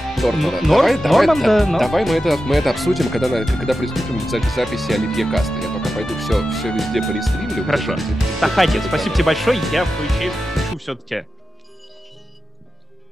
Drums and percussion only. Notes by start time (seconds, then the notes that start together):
0.17 kick, snare, closed hi-hat
0.41 closed hi-hat
0.65 kick, crash
0.88 closed hi-hat
1.12 snare, closed hi-hat
1.35 closed hi-hat
1.59 kick, closed hi-hat
1.83 closed hi-hat
2.07 snare, closed hi-hat
2.31 closed hi-hat
2.54 kick, closed hi-hat
2.77 closed hi-hat
3.00 snare, closed hi-hat
3.24 closed hi-hat
3.47 kick, closed hi-hat
3.72 closed hi-hat
3.96 snare, closed hi-hat
4.20 closed hi-hat
4.43 kick, closed hi-hat
4.67 closed hi-hat
4.90 snare, closed hi-hat
5.14 closed hi-hat
5.37 kick, closed hi-hat
5.62 closed hi-hat
5.85 snare, closed hi-hat
6.09 closed hi-hat
6.32 kick, closed hi-hat
6.55 closed hi-hat
6.79 snare, closed hi-hat
7.03 closed hi-hat
7.26 kick, closed hi-hat
7.50 closed hi-hat
7.75 snare
7.98 snare
8.09 floor tom
8.20 kick, crash
8.44 open hi-hat
8.68 kick, snare, open hi-hat
8.91 open hi-hat
9.15 kick, open hi-hat
9.38 open hi-hat
9.63 snare, open hi-hat
9.86 kick, open hi-hat
10.10 kick, open hi-hat
10.33 open hi-hat
10.56 kick, snare, open hi-hat